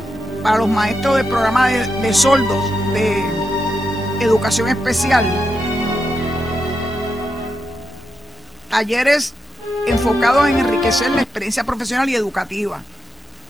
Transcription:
0.00 4.91 G1 soft
0.00 4.91 G2 soft
0.00 4.92 G3 soft
0.00 4.95 G4 soft
0.00 4.92 G4 soft
0.00 4.95 D5 soft
0.62 1.20 F#5 medium
1.24 2.17 G5 medium
2.17 2.47 B5 medium
2.48 3.09 A#5 medium
3.10 4.62 A#5 medium
4.95 7.39 E1 soft
4.95 7.39 E2 soft
4.95 5.54 G#3 soft
4.95 5.54 F#4 soft
4.95 7.44 G#4 soft
4.95 7.44 E5 soft
4.95 7.44 F#5 soft
4.95 5.54 G#5 medium
5.58 6.18 G#3 soft
5.58 6.18 F#4 soft
5.58 6.20 F#5 medium
6.19 7.41 G#3 soft
6.19 7.41 F#4 soft
6.19 7.43 E5 medium
9.59 9.88 G#4 soft
9.90 9.97 D2 soft
9.90 10.19 B3 soft
9.90 10.52 G4 soft
9.90 11.23 A4 soft
9.90 9.97 D5 soft
9.90 11.23 D5 soft
9.90 9.96 F5 soft
9.90 9.96 A5 soft
9.90 11.23 A5 soft
9.90 11.23 D6 soft
9.90 taiko soft
10.21 10.27 D2 soft
10.21 10.52 A3 soft
10.21 10.28 D5 soft
10.21 10.27 F5 soft
10.21 10.28 A5 soft
10.36 10.43 D2 soft
10.36 10.43 D5 soft
10.36 10.43 F5 soft
10.36 10.43 A5 soft
10.51 10.59 D2 soft
10.51 10.83 D4 soft
10.51 11.14 F4 medium
10.51 10.58 D5 soft
10.51 10.57 F5 soft
10.51 10.59 A5 soft
10.51 11.23 G#6 soft
10.82 10.89 D2 soft
10.82 11.14 C4 soft
10.82 10.89 D5 soft
10.82 10.89 F5 soft
10.82 10.90 A5 soft
11.12 11.20 D2 soft
11.12 11.23 B3 soft
11.12 11.23 E4 medium
11.12 11.19 D5 soft
11.12 11.19 F5 soft
11.12 11.20 A5 soft

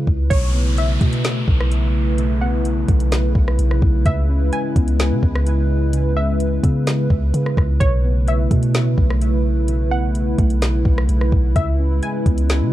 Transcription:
0.00 0.27 C#3 medium
0.00 0.27 G#3 medium
0.00 0.27 E4 medium
0.00 0.27 B4 medium
0.07 0.30 C#2 loud
0.07 kick medium
0.30 0.98 B1 loud
0.30 1.23 B2 medium
0.30 11.52 C#3 medium
0.30 4.02 A3 medium
0.30 7.77 E4 medium
0.30 11.52 B4 medium
0.30 0.74 C#5 loud
0.30 kick loud
0.30 closed hi-hat medium
0.30 downlifter medium
0.54 1.95 B3 medium
0.78 1.22 E5 medium
0.78 closed hi-hat medium
1.01 1.46 B2 loud
1.01 2.42 A3 medium
1.01 kick loud
1.01 closed hi-hat medium
1.13 closed hi-hat medium
1.24 2.17 B2 medium
1.24 snare loud
1.24 closed hi-hat medium
1.48 2.84 B1 loud
1.48 kick medium
1.60 cross-stick loud
1.72 closed hi-hat medium
2.18 3.11 B2 medium
2.18 closed hi-hat medium
2.41 3.82 B3 medium
2.41 4.02 F#5 medium
2.65 closed hi-hat medium
2.88 3.33 B1 loud
2.88 4.06 A3 medium
2.88 kick loud
2.88 closed hi-hat medium
3.00 closed hi-hat medium
3.12 4.06 B2 medium
3.12 snare loud
3.12 closed hi-hat medium
3.35 3.58 B1 loud
3.35 kick loud
3.48 cross-stick medium
3.59 3.81 B1 loud
3.59 closed hi-hat medium
3.71 cross-stick medium
3.82 4.05 B1 loud
3.82 kick medium
4.06 4.51 C#2 loud
4.06 4.98 C#3 loud
4.06 7.77 G#3 medium
4.06 4.50 E5 loud
4.06 kick loud
4.06 closed hi-hat medium
4.29 5.70 C#4 medium
4.53 4.97 G#5 medium
4.53 closed hi-hat medium
4.76 5.13 C#2 loud
4.76 6.17 B3 loud
4.76 kick loud
4.76 closed hi-hat medium
4.88 closed hi-hat medium
4.99 5.92 C#3 medium
4.99 snare loud
4.99 closed hi-hat medium
5.11 5.22 C#3 loud
5.23 6.59 C#2 loud
5.23 kick loud
5.35 cross-stick loud
5.46 closed hi-hat medium
5.93 6.86 C#3 medium
5.93 closed hi-hat medium
6.16 7.57 C#4 medium
6.16 7.30 E5 medium
6.40 closed hi-hat medium
6.63 7.08 C#3 loud
6.63 7.81 B3 medium
6.63 kick medium
6.63 closed hi-hat medium
6.87 7.81 C#3 medium
6.87 snare loud
6.87 closed hi-hat medium
7.10 7.33 C#2 loud
7.10 kick loud
7.34 7.56 C#3 loud
7.34 closed hi-hat medium
7.46 cross-stick medium
7.57 7.80 C#2 loud
7.57 kick medium
7.57 cross-stick medium
7.80 8.48 B1 loud
7.80 8.73 B2 medium
7.80 11.52 A3 medium
7.80 12.73 E4 medium
7.80 8.24 C#5 loud
7.80 kick loud
7.80 closed hi-hat medium
8.04 9.45 B3 medium
8.28 8.72 E5 medium
8.28 closed hi-hat medium
8.51 8.96 B2 loud
8.51 9.92 A3 medium
8.51 kick loud
8.51 closed hi-hat medium
8.63 closed hi-hat medium
8.74 9.67 B2 medium
8.74 snare loud
8.74 closed hi-hat medium
8.98 10.34 B1 loud
8.98 kick medium
9.10 cross-stick loud
9.22 closed hi-hat medium
9.68 10.61 B2 medium
9.68 closed hi-hat medium
9.91 11.32 B3 medium
9.91 11.52 F#5 medium
10.15 closed hi-hat medium
10.38 10.83 B1 loud
10.38 11.56 A3 medium
10.38 kick loud
10.38 closed hi-hat medium
10.50 closed hi-hat medium
10.62 11.56 B2 medium
10.62 snare loud
10.62 closed hi-hat medium
10.85 11.08 B1 loud
10.85 kick loud
10.98 cross-stick loud
11.09 11.31 B1 loud
11.09 closed hi-hat medium
11.21 cross-stick medium
11.32 11.55 B1 loud
11.32 kick medium
11.56 12.01 C#2 loud
11.56 12.73 C#3 medium
11.56 12.48 C#3 loud
11.56 12.73 G#3 medium
11.56 12.73 B4 medium
11.56 12.00 E5 loud
11.56 kick loud
11.56 closed hi-hat medium
11.79 12.73 C#4 medium
12.03 12.47 G#5 medium
12.03 closed hi-hat medium
12.26 12.63 C#2 loud
12.26 12.73 B3 medium
12.26 kick loud
12.26 closed hi-hat medium
12.38 closed hi-hat medium
12.49 12.73 C#3 medium
12.49 snare loud
12.49 closed hi-hat medium
12.61 12.72 C#3 loud

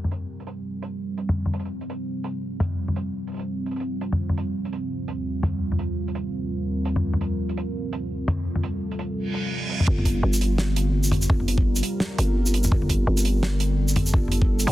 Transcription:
0.00 9.86 G3 medium
0.00 14.72 C4 medium
0.00 14.72 F4 medium
0.00 4.20 A#4 medium
0.04 mid tom soft
0.11 closed hi-hat medium
0.40 closed hi-hat soft
0.47 closed hi-hat medium
0.82 closed hi-hat medium
1.18 closed hi-hat medium
1.29 mid tom medium
1.46 mid tom soft
1.53 closed hi-hat medium
1.59 closed hi-hat medium
1.65 closed hi-hat medium
1.81 closed hi-hat soft
1.90 closed hi-hat medium
2.24 closed hi-hat medium
2.60 closed hi-hat medium
2.60 mid tom medium
2.88 mid tom soft
2.96 closed hi-hat medium
3.27 closed hi-hat soft
3.32 closed hi-hat soft
3.34 closed hi-hat soft
3.37 closed hi-hat soft
3.39 closed hi-hat medium
3.66 closed hi-hat soft
3.71 closed hi-hat soft
3.76 closed hi-hat medium
3.80 closed hi-hat medium
4.01 closed hi-hat medium
4.12 mid tom soft
4.20 9.88 D#2 medium
4.29 mid tom soft
4.37 closed hi-hat medium
4.65 closed hi-hat medium
4.73 closed hi-hat medium
5.08 closed hi-hat medium
5.43 closed hi-hat medium
5.43 mid tom medium
5.72 mid tom soft
5.76 8.16 A#4 medium
5.76 closed hi-hat medium
6.08 closed hi-hat soft
6.15 closed hi-hat medium
6.85 closed hi-hat medium
6.96 mid tom soft
7.13 mid tom soft
7.21 closed hi-hat medium
7.49 closed hi-hat medium
7.57 closed hi-hat medium
7.93 closed hi-hat medium
8.05 9.87 A4 medium
8.28 closed hi-hat medium
8.28 mid tom medium
8.56 mid tom soft
8.63 closed hi-hat medium
8.91 closed hi-hat medium
8.99 closed hi-hat medium
9.17 reverse cymbal medium
9.34 closed hi-hat medium
9.69 closed hi-hat medium
9.80 mid tom medium
9.88 10.22 G1 loud
9.88 14.72 G3 medium
9.88 kick loud
9.98 mid tom soft
10.05 kick medium
10.05 closed hi-hat medium
10.23 11.28 G1 loud
10.33 closed hi-hat soft
10.33 shaker medium
10.41 closed hi-hat medium
10.58 snare loud
10.76 closed hi-hat medium
11.04 shaker medium
11.12 closed hi-hat medium
11.12 mid tom medium
11.22 shaker medium
11.30 11.82 G1 loud
11.30 13.39 A#4 medium
11.30 kick loud
11.40 mid tom soft
11.48 closed hi-hat medium
11.58 kick loud
11.76 closed hi-hat soft
11.76 shaker medium
11.83 closed hi-hat medium
12.00 snare loud
12.18 12.70 G1 loud
12.18 closed hi-hat medium
12.46 shaker medium
12.54 closed hi-hat medium
12.64 mid tom soft
12.64 shaker medium
12.72 13.06 G1 loud
12.72 kick loud
12.82 mid tom soft
12.89 kick medium
12.89 closed hi-hat medium
13.07 14.12 G1 loud
13.17 closed hi-hat soft
13.17 shaker medium
13.25 14.72 A4 medium
13.25 closed hi-hat medium
13.43 snare loud
13.60 closed hi-hat medium
13.88 shaker medium
13.96 closed hi-hat medium
13.96 mid tom medium
14.06 shaker medium
14.14 14.66 G1 loud
14.14 kick loud
14.28 closed hi-hat medium
14.28 mid tom soft
14.42 kick loud
14.60 closed hi-hat medium
14.60 shaker medium
14.67 14.72 G2 loud
14.67 closed hi-hat medium

